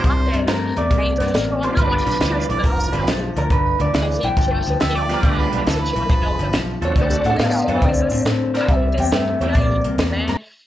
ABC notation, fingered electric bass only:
X:1
M:4/4
L:1/8
Q:"Swing" 1/4=139
K:Gmix
V:1 name="Fingered electric bass" clef=bass
C,, G,, G,, E,, C,, G,, A,,,2 | G,,, B,,, D,, B,,, F,,, G,,, B,,, D,, | G,,, D,, D,, B,,, G,,, D,, D,,2 | D,, B,,, D,, B,,, F,,, G,,, B,,, E,, |
D,, A,, A,, ^F,, D,, A,, A,,2 | C,, E,, G,, E,, _B,,, C,, E,, G,, |]